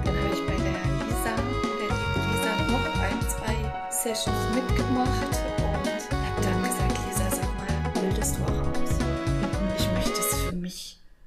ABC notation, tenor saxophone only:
X:1
M:4/4
L:1/16
Q:"Swing 16ths" 1/4=114
K:G#m
V:1 name="Tenor saxophone"
G4 E4 F2 G4 A2- | A12 z4 | F3 G F2 F2 D3 C D2 F2- | F8- F2 z6 |
z4 E4 D4 G4 |]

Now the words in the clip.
Dann habe ich bei der Lisa, bei der lieben Lisa, noch ein, zwei Sessions mitgemacht und habe dann gesagt, Lisa, sag mal, bildest du auch aus? Mhm. Ich möchte es für mich